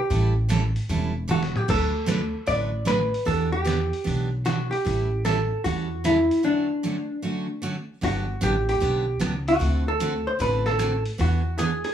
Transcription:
Already playing: hollow-body jazz guitar G4
0.10 upright bass A1, steel-string acoustic guitar E3 G3 C#4 E4 A4, kick, open hi-hat
0.49 steel-string acoustic guitar E3 G3 C#4 E4 A4, snare, closed hi-hat
0.76 open hi-hat
0.89 upright bass E1, steel-string acoustic guitar E3 G3 C#4 E4 A4, kick, open hi-hat
1.28 steel-string acoustic guitar E3 G3 C#4 E4 A4, hollow-body jazz guitar F#4, high tom
1.43 snare
1.56 hollow-body jazz guitar G4, mid tom
1.68 upright bass D2, steel-string acoustic guitar D3 F#3 A3 D4 F#4 B4, hollow-body jazz guitar A4, kick, crash
2.06 steel-string acoustic guitar D3 F#3 A3 D4 F#4 B4, snare, closed hi-hat
2.46 upright bass A1, steel-string acoustic guitar D3 F#3 A3 D4 F#4 B4, hollow-body jazz guitar D5, kick, open hi-hat
2.85 steel-string acoustic guitar D3 F#3 A3 D4 F#4 B4, hollow-body jazz guitar B4, snare, closed hi-hat
3.14 open hi-hat
3.25 upright bass E2, steel-string acoustic guitar E3 B3 D4 G4, hollow-body jazz guitar A4, kick, open hi-hat
3.52 hollow-body jazz guitar G4
3.64 steel-string acoustic guitar E3 B3 D4 G4, snare, closed hi-hat
3.93 open hi-hat
4.04 upright bass B1, steel-string acoustic guitar E3 B3 D4 G4, kick, open hi-hat
4.45 steel-string acoustic guitar E3 B3 D4 G4, hollow-body jazz guitar F#4, snare, closed hi-hat
4.71 hollow-body jazz guitar G4, open hi-hat
4.85 upright bass A1, steel-string acoustic guitar E3 G3 C#4 E4 A4, kick, open hi-hat
5.25 steel-string acoustic guitar E3 G3 C#4 E4 A4, hollow-body jazz guitar A4, snare, closed hi-hat
5.64 upright bass E2, steel-string acoustic guitar E3 G3 C#4 E4 A4, hollow-body jazz guitar F#4, kick, open hi-hat
6.04 steel-string acoustic guitar E3 G3 C#4 E4 A4, hollow-body jazz guitar E4, snare, closed hi-hat
6.31 open hi-hat
6.43 steel-string acoustic guitar D3 F#3 A3 C#4 F#4, hollow-body jazz guitar D4
6.83 steel-string acoustic guitar D3 F#3 A3 C#4 F#4
7.22 steel-string acoustic guitar D3 F#3 A3 C#4 F#4
7.62 steel-string acoustic guitar D3 F#3 A3 C#4 F#4
8.01 upright bass G1, steel-string acoustic guitar D3 F#3 B3 D4 G4, hollow-body jazz guitar F#4, kick, open hi-hat
8.41 upright bass A1, steel-string acoustic guitar D3 F#3 B3 D4 G4, hollow-body jazz guitar G4, closed hi-hat
8.69 hollow-body jazz guitar G4, open hi-hat
8.80 upright bass B1, steel-string acoustic guitar D3 F#3 B3 D4 G4, kick, open hi-hat
9.20 upright bass C#2, steel-string acoustic guitar D3 F#3 B3 D4 G4, cross-stick, closed hi-hat
9.48 hollow-body jazz guitar F#4, open hi-hat
9.59 upright bass D2, steel-string acoustic guitar D3 A3 C4 F#4 A4, kick, open hi-hat
9.88 hollow-body jazz guitar A4
10.00 steel-string acoustic guitar D3 A3 C4 F#4 A4, closed hi-hat
10.27 hollow-body jazz guitar C5
10.39 upright bass A1, steel-string acoustic guitar D3 A3 C4 F#4 A4, hollow-body jazz guitar B4, kick, open hi-hat
10.66 hollow-body jazz guitar A4, snare
10.79 steel-string acoustic guitar D3 A3 C4 F#4 A4, cross-stick, closed hi-hat
11.06 open hi-hat
11.18 upright bass E2, steel-string acoustic guitar E3 B3 D4 G#4, hollow-body jazz guitar F#4, kick, open hi-hat
11.58 steel-string acoustic guitar E3 B3 D4 G#4, hollow-body jazz guitar G#4, closed hi-hat
11.84 hollow-body jazz guitar G#4, open hi-hat

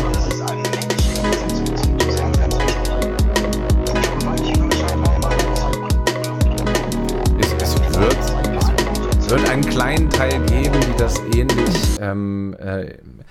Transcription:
Already playing: wobble bass F#1, analog synth pad B2 G#3 D#4 B4, synth stab D#4 G#4 B4
0.05 cross-stick
0.14 kick, closed hi-hat
0.31 cross-stick, closed hi-hat
0.48 closed hi-hat
0.65 snare, closed hi-hat
0.73 snare
0.82 closed hi-hat
0.90 snare
0.99 wobble bass G#1, analog synth pad F#4, kick, closed hi-hat, crash
1.16 closed hi-hat
1.24 synth stab D#4 G#4 B4
1.33 snare, closed hi-hat
1.41 cross-stick
1.49 wobble bass D#1, closed hi-hat
1.66 closed hi-hat
1.83 kick, closed hi-hat
2.00 wobble bass D#2, snare, closed hi-hat
2.09 cross-stick
2.17 closed hi-hat
2.34 kick, closed hi-hat
2.51 wobble bass F#1, closed hi-hat
2.60 synth stab D#4 G#4 B4
2.68 snare, closed hi-hat
2.77 cross-stick
2.85 closed hi-hat
3.02 wobble bass G#1, cross-stick, closed hi-hat
3.19 wobble bass A1, kick, closed hi-hat
3.36 wobble bass G#1, snare, closed hi-hat
3.44 cross-stick
3.53 wobble bass G#1, closed hi-hat
3.70 wobble bass G#1, analog synth pad B4, kick, closed hi-hat
3.87 closed hi-hat
3.95 synth stab D#4 G#4 B4
4.04 snare, closed hi-hat
4.12 cross-stick
4.21 wobble bass D#1, closed hi-hat
4.38 closed hi-hat
4.55 kick, closed hi-hat
4.71 wobble bass D#2, snare, closed hi-hat
4.80 cross-stick
4.88 closed hi-hat
5.05 kick, closed hi-hat
5.22 wobble bass F#1, closed hi-hat
5.31 synth stab D#4 G#4 B4
5.39 snare, closed hi-hat
5.48 cross-stick
5.56 closed hi-hat
5.73 cross-stick, closed hi-hat
5.90 kick, closed hi-hat
6.07 snare, closed hi-hat
6.16 cross-stick
6.24 closed hi-hat
6.41 wobble bass G#1, analog synth pad F#4, kick, closed hi-hat
6.58 closed hi-hat
6.66 synth stab D#4 G#4 B4
6.75 snare, closed hi-hat
6.83 cross-stick
6.92 wobble bass D#1, closed hi-hat
7.09 closed hi-hat
7.26 kick, closed hi-hat
7.43 wobble bass D#2, snare, closed hi-hat
7.51 cross-stick
7.60 closed hi-hat
7.77 kick, closed hi-hat
7.94 wobble bass F#1, closed hi-hat
8.02 synth stab D#4 G#4 B4
8.10 snare, closed hi-hat
8.19 cross-stick
8.27 closed hi-hat
8.44 wobble bass G#1, cross-stick, closed hi-hat
8.61 wobble bass A1, kick, closed hi-hat
8.78 wobble bass G#1, snare, closed hi-hat
8.87 cross-stick
8.95 wobble bass G#1, closed hi-hat
9.12 wobble bass G#1, analog synth pad B4, kick, closed hi-hat
9.29 closed hi-hat
9.38 synth stab D#4 G#4 B4
9.46 snare, closed hi-hat
9.55 cross-stick
9.63 wobble bass D#1, closed hi-hat
9.80 closed hi-hat
9.97 kick, closed hi-hat
10.14 wobble bass D#2, snare, closed hi-hat
10.22 cross-stick
10.31 closed hi-hat
10.48 kick, closed hi-hat
10.65 wobble bass F#1, closed hi-hat
10.73 synth stab D#4 G#4 B4
10.82 snare, closed hi-hat
10.90 cross-stick
10.99 kick, closed hi-hat
11.16 cross-stick, closed hi-hat
11.33 kick, closed hi-hat
11.49 wobble bass G#1, snare, closed hi-hat
11.58 synth stab D#4 G#4 B4, cross-stick
11.66 closed hi-hat, high tom
11.75 snare
11.83 wobble bass G#1, analog synth pad B2 G#3 D#4 G#4, kick, closed hi-hat, crash

